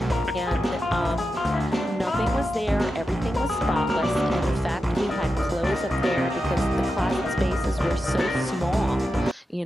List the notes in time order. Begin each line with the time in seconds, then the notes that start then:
0.10 A#1 A#4, kick, closed hi-hat, muted conga
0.24 closed hi-hat
0.37 closed hi-hat, muted conga
0.47 G#4, kick, closed hi-hat
0.52 G#1
0.64 snare, clap, high conga
0.79 F4, closed hi-hat
0.91 A#1, kick, closed hi-hat, low conga
1.01 E4
1.05 kick, closed hi-hat
1.17 G#4, closed hi-hat, muted conga
1.32 snare, closed hi-hat
1.37 F4
1.45 D2, closed hi-hat
1.54 E4
1.60 closed hi-hat
1.72 D4, snare, clap, high conga
1.87 closed hi-hat
2.00 muted picked electric bass stroke, snare, open hi-hat
2.07 F4
2.14 A#1, closed hi-hat, high conga
2.26 A#1, kick, closed hi-hat, muted conga
2.41 closed hi-hat
2.53 closed hi-hat
2.68 G#1, kick, closed hi-hat
2.80 snare, clap, high conga
2.95 closed hi-hat
3.08 A#1, kick, closed hi-hat
3.21 kick, closed hi-hat
3.34 A#4, kick, closed hi-hat, muted conga
3.49 G#4, snare, closed hi-hat
3.61 D2, kick, closed hi-hat
3.76 A#4, closed hi-hat
3.88 A#4, snare, clap, high conga
4.03 A#1 D5, snare
4.15 D2, snare
4.29 C#2, snare, high conga
4.42 C2, kick, closed hi-hat
4.56 closed hi-hat
4.69 closed hi-hat
4.83 A#1, kick, closed hi-hat
4.96 snare, clap
5.09 D#4 A#4 D5, muted picked electric bass stroke, closed hi-hat
5.23 C2, kick, closed hi-hat
5.36 D#4 A#4 D5, kick, closed hi-hat
5.49 A#3 G4 D#5, muted picked electric bass stroke, closed hi-hat
5.63 C#2 D#4 A#4 D#5, snare, closed hi-hat
5.76 closed hi-hat
5.90 C2 D#4 A#4 D#5, closed hi-hat
6.02 D#4 A#4 D5, snare, clap
6.17 C3, closed hi-hat
6.30 snare, open hi-hat
6.44 C#2, closed hi-hat
6.57 C2, kick, closed hi-hat
6.71 closed hi-hat
6.83 closed hi-hat
6.98 A#1, kick, closed hi-hat
7.10 snare, clap
7.24 D#4 A#4 D#5, muted picked electric bass stroke, closed hi-hat
7.38 C2, kick, closed hi-hat
7.51 D#4 A#4 D#5, kick, closed hi-hat
7.63 muted picked electric bass stroke, kick, closed hi-hat
7.78 C#2 D#4 A#4 D5, snare, closed hi-hat
7.90 kick, closed hi-hat
8.04 C2 D#4 A#4 D5, closed hi-hat
8.18 D#4 A#4 D5, snare, clap
8.33 C3, closed hi-hat
8.46 snare, open hi-hat
8.61 C#2, closed hi-hat
8.73 C2 A#3 G4 D5, kick, closed hi-hat, muted conga
8.87 closed hi-hat
8.99 closed hi-hat, muted conga
9.14 A#1, kick, closed hi-hat
9.26 snare, clap, high conga